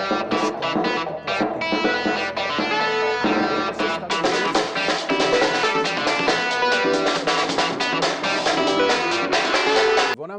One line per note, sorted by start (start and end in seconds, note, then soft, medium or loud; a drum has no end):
0.00 4.09 E1 medium
0.00 0.19 G3 medium
0.11 snare soft
0.20 closed hi-hat medium
0.32 0.40 E3 medium
0.32 snare soft
0.41 0.46 E3 medium
0.41 snare soft
0.41 closed hi-hat medium
0.54 closed hi-hat medium
0.63 0.71 E3 medium
0.63 closed hi-hat medium
0.75 snare medium
0.85 0.96 B3 medium
0.85 snare soft
0.85 closed hi-hat medium
0.96 1.00 E3 medium
1.06 closed hi-hat medium
1.28 1.40 G3 medium
1.28 open hi-hat medium
1.40 snare medium
1.50 closed hi-hat medium
1.62 1.93 E4 medium
1.72 snare soft
1.72 closed hi-hat medium
1.84 1.96 B4 medium
1.84 snare medium
1.94 2.15 B3 medium
1.94 closed hi-hat medium
2.05 snare soft
2.15 2.27 G3 medium
2.15 closed hi-hat medium
2.37 2.48 G3 medium
2.37 closed hi-hat medium
2.49 2.58 D3 loud
2.58 2.80 D4 medium
2.58 snare soft
2.58 closed hi-hat medium
2.71 3.14 A4 loud
2.80 3.23 B3 medium
2.80 closed hi-hat medium
3.02 closed hi-hat medium
3.24 3.67 G3 medium
3.24 snare medium
3.24 closed hi-hat medium
3.30 snare medium
3.30 closed hi-hat medium
3.36 snare medium
3.36 closed hi-hat medium
3.40 snare medium
3.40 closed hi-hat medium
3.46 closed hi-hat medium
3.58 snare soft
3.68 closed hi-hat medium
3.80 3.88 E3 medium
3.80 snare soft
3.89 3.94 E3 medium
3.89 closed hi-hat medium
4.10 4.19 E3 medium
4.10 kick loud
4.10 closed hi-hat medium
4.10 riser medium
4.23 snare medium
4.23 high bongo medium
4.23 low conga medium
4.32 4.44 B3 medium
4.32 snare soft
4.32 closed hi-hat medium
4.44 4.48 E3 medium
4.44 kick medium
4.44 high conga medium
4.55 snare loud
4.55 closed hi-hat medium
4.76 4.88 G3 medium
4.76 open hi-hat medium
4.76 high conga medium
4.88 snare medium
4.88 high bongo soft
4.98 closed hi-hat medium
5.09 5.18 D4 medium
5.09 5.40 E4 medium
5.09 5.18 E4 medium
5.09 5.18 G4 medium
5.09 kick loud
5.09 high bongo medium
5.09 high conga medium
5.19 5.35 D4 medium
5.19 5.35 E4 medium
5.19 5.35 G4 loud
5.19 snare soft
5.19 closed hi-hat medium
5.32 5.44 B4 medium
5.32 snare soft
5.41 5.62 B3 medium
5.41 snare loud
5.41 closed hi-hat medium
5.41 high conga medium
5.54 snare soft
5.63 5.74 G3 medium
5.63 5.71 A4 medium
5.63 kick loud
5.63 closed hi-hat medium
5.75 5.81 A4 medium
5.75 high conga medium
5.85 5.96 G3 medium
5.85 kick loud
5.85 closed hi-hat medium
5.96 6.06 D3 loud
5.96 kick medium
5.96 high bongo medium
5.96 low conga medium
6.06 6.27 D4 medium
6.06 snare soft
6.06 closed hi-hat medium
6.19 kick medium
6.19 high conga medium
6.28 6.71 B3 medium
6.28 snare loud
6.28 closed hi-hat medium
6.51 closed hi-hat medium
6.62 6.94 B4 medium
6.62 high bongo soft
6.71 7.14 G3 medium
6.71 kick loud
6.71 closed hi-hat medium
6.84 6.92 D4 medium
6.84 6.92 E4 medium
6.84 6.92 G4 medium
6.84 high conga medium
6.93 7.09 D4 medium
6.93 7.09 E4 medium
6.93 7.09 G4 loud
6.93 closed hi-hat medium
7.06 snare soft
7.15 kick loud
7.15 closed hi-hat medium
7.15 high conga medium
7.27 7.36 E3 medium
7.27 snare soft
7.37 7.42 E3 medium
7.37 snare soft
7.37 closed hi-hat medium
7.49 kick loud
7.49 closed hi-hat medium
7.49 high conga medium
7.58 7.67 E3 medium
7.58 snare soft
7.58 closed hi-hat medium
7.71 high bongo medium
7.71 low conga medium
7.80 7.92 B3 medium
7.80 closed hi-hat medium
7.93 7.97 E3 medium
7.93 high conga medium
8.02 snare soft
8.02 closed hi-hat medium
8.24 8.36 G3 medium
8.24 open hi-hat medium
8.24 high conga medium
8.36 high bongo soft
8.46 snare medium
8.46 closed hi-hat medium
8.57 8.66 D4 medium
8.57 8.66 E4 medium
8.57 8.88 E4 medium
8.57 8.66 G4 medium
8.57 high bongo soft
8.57 high conga medium
8.67 8.83 D4 medium
8.67 8.83 E4 medium
8.67 8.83 G4 loud
8.67 closed hi-hat medium
8.79 8.91 B4 medium
8.89 9.10 B3 medium
8.89 snare medium
8.89 closed hi-hat medium
8.89 high conga medium
9.11 9.23 G3 medium
9.11 closed hi-hat medium
9.22 high conga medium
9.33 9.44 G3 medium
9.33 snare medium
9.33 open hi-hat medium
9.44 9.54 D3 loud
9.44 closed hi-hat medium
9.44 high bongo medium
9.44 low conga medium
9.54 9.75 D4 medium
9.54 snare medium
9.66 10.10 A4 medium
9.66 open hi-hat medium
9.66 high conga loud
9.76 10.14 B3 medium
9.76 snare medium
9.76 closed hi-hat medium
9.97 snare medium
9.97 closed hi-hat medium
9.97 high conga medium
10.10 high bongo soft